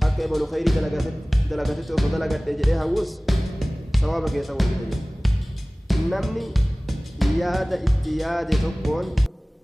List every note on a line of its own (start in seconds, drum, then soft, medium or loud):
0.01 kick loud
0.01 closed hi-hat medium
0.01 tambourine soft
0.20 tambourine soft
0.34 closed hi-hat medium
0.34 tambourine soft
0.52 tambourine soft
0.67 kick medium
0.67 snare medium
0.67 closed hi-hat medium
0.67 tambourine medium
1.00 closed hi-hat medium
1.00 floor tom medium
1.33 kick medium
1.33 closed hi-hat medium
1.33 tambourine soft
1.65 closed hi-hat medium
1.65 floor tom medium
1.65 tambourine soft
1.82 tambourine soft
1.98 kick loud
1.98 snare loud
1.98 closed hi-hat medium
1.98 tambourine medium
2.30 closed hi-hat medium
2.30 floor tom medium
2.30 tambourine soft
2.63 kick medium
2.63 closed hi-hat medium
2.63 tambourine soft
2.81 tambourine soft
2.96 closed hi-hat medium
2.96 tambourine soft
3.28 kick medium
3.28 snare medium
3.28 closed hi-hat medium
3.28 tambourine medium
3.46 closed hi-hat soft
3.62 closed hi-hat medium
3.62 floor tom medium
3.94 kick loud
3.94 closed hi-hat medium
3.94 tambourine soft
4.27 closed hi-hat medium
4.27 floor tom medium
4.27 tambourine soft
4.43 closed hi-hat soft
4.43 tambourine soft
4.60 kick loud
4.60 snare medium
4.60 closed hi-hat medium
4.60 tambourine medium
4.91 closed hi-hat medium
4.91 floor tom medium
4.91 tambourine soft
5.24 kick loud
5.24 closed hi-hat medium
5.24 tambourine soft
5.41 tambourine soft
5.56 closed hi-hat medium
5.56 tambourine soft
5.90 kick medium
5.90 snare loud
5.90 closed hi-hat medium
5.90 tambourine medium
6.23 closed hi-hat medium
6.23 floor tom medium
6.40 tambourine soft
6.56 kick medium
6.56 closed hi-hat medium
6.56 tambourine soft
6.88 closed hi-hat medium
6.88 floor tom medium
6.88 tambourine soft
7.04 closed hi-hat soft
7.04 tambourine soft
7.21 kick loud
7.21 snare medium
7.21 closed hi-hat medium
7.21 tambourine medium
7.54 closed hi-hat medium
7.54 floor tom medium
7.54 tambourine soft
7.71 tambourine soft
7.87 kick loud
7.87 closed hi-hat medium
7.87 tambourine soft
8.04 tambourine soft
8.19 closed hi-hat medium
8.19 tambourine soft
8.52 kick medium
8.52 snare medium
8.52 closed hi-hat medium
8.52 tambourine medium
8.85 closed hi-hat medium
8.85 floor tom medium
9.02 tambourine soft
9.17 kick medium
9.17 closed hi-hat medium
9.17 tambourine soft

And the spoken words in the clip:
akka ebalu khayrii dalagatetti osoo dalagadhe jedhee hawwus. Sawaaba keessa walqixa jedhe namni yaada itti yaade tokkoon